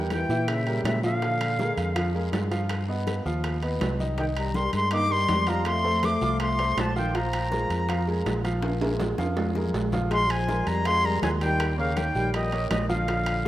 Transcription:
Already playing: fingered electric bass E2, upright piano G3 G4 A#4
0.10 trombone E3, flute G5, high bongo, high conga, high timbale, low timbale, short guiro
0.29 fingered electric bass A#2, upright piano E3 E4 E5, high bongo, high conga, short guiro
0.48 trombone C#3, flute E5, high bongo, high conga, high timbale, long guiro
0.67 upright piano G3 G4 A#4, high bongo, high conga, high timbale
0.84 fingered electric bass A#2, trombone C#3, flute E5, high bongo, low bongo, high conga, high timbale, low timbale, short guiro
1.03 trombone D3, upright piano F3 F4 F5, flute F5, high bongo, high conga, short guiro
1.22 upright piano F3 F4 F5, high bongo, high timbale, long guiro
1.40 high conga, high timbale
1.59 upright piano G#3 G#4 A#4, high bongo, high conga, low timbale, short guiro
1.77 fingered electric bass F2, high bongo, high timbale, short guiro
1.95 upright piano F3 F4 F5, high bongo, high timbale, long guiro
2.14 upright piano G#3 G#4 A#4, high bongo, high conga
2.32 fingered electric bass G2, high bongo, low bongo, high conga, high timbale, low timbale, short guiro
2.51 upright piano F3 F4 F5, high bongo, high conga, high timbale, short guiro
2.69 high bongo, high conga, high timbale, long guiro
2.88 upright piano B3 B4 D#5, high conga
3.07 high bongo, high conga, high timbale, low timbale, short guiro
3.25 fingered electric bass D#2, upright piano F3 F4 F5, high bongo, short guiro
3.44 high bongo, high conga, high timbale, long guiro
3.62 upright piano B3 B4 D#5, high bongo, high conga, high timbale
3.81 fingered electric bass C2, high bongo, low bongo, high conga, high timbale, low timbale, short guiro
3.99 upright piano D#3 D#4 D#5, high bongo, high conga, short guiro
4.17 trombone D#3, upright piano D#3 D#4 D#5, flute G5, high bongo, high conga, high timbale, long guiro
4.36 trombone G3, flute A#5, high conga, high timbale
4.54 trombone G3, upright piano G3 G4 A#4, flute C6, high bongo, high conga, low timbale, short guiro
4.73 fingered electric bass G2, trombone G#3, flute C6, high bongo, high conga, high timbale, short guiro
4.91 upright piano D#3 D#4 D#5, trombone A#3, flute D6, high bongo, high conga, high timbale, long guiro
5.10 trombone G3, upright piano G3 G4 A#4, flute C6, high bongo
5.28 fingered electric bass F2, high bongo, low bongo, high conga, high timbale, low timbale, short guiro
5.46 upright piano F3 F4 F5, trombone G3, flute A#5, high bongo, high timbale, short guiro
5.65 trombone A3, flute C6, high bongo, high timbale, long guiro
5.84 upright piano A3 A4 C5, high conga
6.03 trombone A3, flute D6, high bongo, high conga, high timbale, low timbale, short guiro
6.21 fingered electric bass C2, upright piano F3 F4 F5, high bongo, high conga, short guiro
6.39 trombone A3, flute C6, high bongo, high conga, high timbale, long guiro
6.59 upright piano A3 A4 C5, high bongo, high conga, high timbale
6.77 fingered electric bass A#1, trombone F3, flute A5, high bongo, low bongo, high conga, high timbale, low timbale, short guiro
6.96 trombone D#3, upright piano F3 F4 F5, flute G5, high bongo, short guiro
7.15 upright piano F3 F4 F5, trombone F3, flute A#5, high bongo, high timbale, long guiro
7.33 high conga, high timbale
7.51 upright piano G#3 G#4 A#4, high bongo, high conga, low timbale, short guiro
7.70 fingered electric bass F2, high bongo, high timbale, short guiro
7.88 upright piano F3 F4 F5, high bongo, high timbale, long guiro
8.07 upright piano G#3 G#4 A#4, high bongo, high conga
8.26 fingered electric bass A#1, high bongo, low bongo, high conga, high timbale, low timbale, short guiro
8.44 upright piano F3 F4 F5, high bongo, high timbale, short guiro
8.62 high bongo, high conga, high timbale, long guiro
8.81 upright piano G#3 G#4 A#4, high timbale
9.00 high bongo, high conga, low timbale, short guiro
9.18 fingered electric bass F2, upright piano F3 F4 F5, high bongo, high conga, high timbale, short guiro
9.37 high bongo, low timbale, long guiro
9.55 upright piano G#3 G#4 A#4, high bongo, high conga
9.68 high conga
9.74 fingered electric bass A#1, low timbale, short guiro
9.92 upright piano F3 F4 F5, low bongo, low conga, low timbale, short guiro
10.10 upright piano F3 F4 F5, trombone G#3, flute C6, high bongo, high conga, high timbale, long guiro
10.29 trombone F3, flute G#5, high conga, high timbale
10.48 upright piano G#3 G#4 A#4, high bongo, high conga, low timbale, short guiro
10.67 fingered electric bass F2, trombone G3, flute A#5, high bongo, high timbale, short guiro
10.85 upright piano F3 F4 F5, trombone G#3, flute C6, high bongo, high timbale, long guiro
11.02 trombone G3, upright piano G#3 G#4 A#4, flute A#5, high bongo, high conga
11.21 fingered electric bass D#2, trombone F3, flute G#5, high bongo, low bongo, high conga, high timbale, low timbale, short guiro
11.40 trombone D#3, upright piano G3 G4 G5, flute G5, high bongo, high timbale, short guiro
11.60 high bongo, high timbale, long guiro
11.77 trombone C#3, upright piano A#3 A#4 C#5, flute F5, high conga
11.96 trombone D#3, flute G5, high bongo, high conga, high timbale, low timbale, short guiro
12.15 fingered electric bass A#1, upright piano G3 G4 G5, high bongo, high conga, short guiro
12.32 trombone A#2, flute D#5, high bongo, high timbale, long guiro
12.52 upright piano A#3 A#4 C#5, high bongo, high conga, high timbale
12.71 fingered electric bass A#1, trombone A#2, flute D#5, high bongo, low bongo, high conga, high timbale, low timbale, short guiro
12.89 trombone D3, upright piano F3 F4 F5, flute F5, high bongo, high conga, short guiro
13.08 upright piano F3 F4 F5, high bongo, high timbale, long guiro
13.26 high conga, high timbale

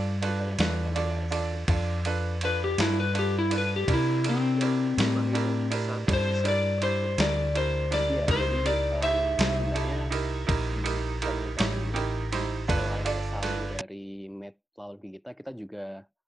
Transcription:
Already playing: fingered electric bass G2, upright piano D4 F4 A4 D5
0.22 upright piano D4 F4 A4 B4, ride
0.59 fingered electric bass E2, upright piano D4 F4 A4 B4, snare, ride
0.95 upright piano D4 F4 A4 D5, ride
1.31 upright piano D4 F4 A4 D5, ride
1.68 fingered electric bass F2, upright piano D4 F4 A4 D5, kick, ride
2.05 upright piano D4 F4 A4 B4, ride
2.41 upright piano D4 F4 A4 B4, electric slide guitar B4, ride
2.64 electric slide guitar G4
2.78 fingered electric bass G2, upright piano D4 F4 A4 B4, electric slide guitar E4, snare, ride
3.00 electric slide guitar B4
3.13 upright piano D4 F4 A4 B4, ride
3.19 electric slide guitar G4
3.38 electric slide guitar E4
3.50 upright piano D4 F4 A4 B4, ride
3.58 electric slide guitar B4
3.76 electric slide guitar G4
3.88 fingered electric bass C3, upright piano D4 E4 G4 A#4, kick, ride
3.94 electric slide guitar E4
4.24 upright piano D4 E4 G4 A#4, ride
4.29 electric slide guitar C4
4.61 upright piano D4 E4 G4 A#4, ride
4.98 fingered electric bass A2, upright piano D4 E4 G4 A#4, snare, ride
5.33 upright piano D4 E4 G4 A#4, ride
5.70 upright piano D4 E4 G4 A#4, ride
6.07 fingered electric bass G2, upright piano D4 E4 G4 A4, kick, ride
6.13 electric slide guitar C5
6.44 upright piano D4 E4 G4 A#4, ride
6.48 electric slide guitar D5
6.82 upright piano D4 E4 G4 C5, electric slide guitar C5, ride
7.18 fingered electric bass D2, upright piano D4 E4 G4 A#4, electric slide guitar D5, snare, ride
7.54 upright piano D4 E4 G4 A#4, electric slide guitar C5, ride
7.91 upright piano D4 E4 G4 A#4, electric slide guitar D5, snare, ride
8.28 fingered electric bass C#2, upright piano D#4 E4 G4 A#4, electric slide guitar C5, kick, ride
8.65 upright piano D#4 E4 G4 A#4, electric slide guitar D5, ride
9.01 upright piano D#4 E4 G4 C5, electric slide guitar E5, ride
9.38 fingered electric bass C2, upright piano D#4 E4 G4 C5, snare, ride
9.74 upright piano D#4 E4 G4 A4, ride
10.10 upright piano D#4 E4 G4 A#4, ride
10.47 fingered electric bass A#1, upright piano D#4 E4 G4 A#4, kick, ride
10.84 upright piano D#4 E4 G4 A#4, ride
11.22 upright piano D#4 E4 G4 A#4, ride
11.58 fingered electric bass A1, upright piano D#4 E4 G4 C#5, snare, ride
11.94 upright piano D#4 E4 G4 A#4 G5, ride
12.32 upright piano D#4 E4 G4 C5 A#5, snare, ride
12.68 fingered electric bass G1, upright piano D4 F4 A4 B4, kick, ride
13.05 upright piano D4 F4 A4 D5, ride
13.42 upright piano D4 F4 A4 B4, snare, ride

